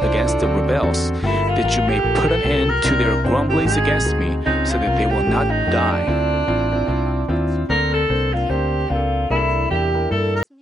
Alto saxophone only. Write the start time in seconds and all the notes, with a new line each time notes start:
Already playing: D4
1.25 E4
1.48 F4
1.88 G4
2.28 A4
2.69 A#4
3.49 G4
3.66 G#4
4.46 D#4
4.70 F4
5.10 G4
5.50 D#4
5.91 D4
7.69 A#4
7.93 A4
8.33 F4
8.50 G4
8.89 F4
9.31 E4
9.70 G4
10.11 A4
10.35 A#4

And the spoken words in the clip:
against the rebels, that you may put an end to their grumblings against me, so that they will not die.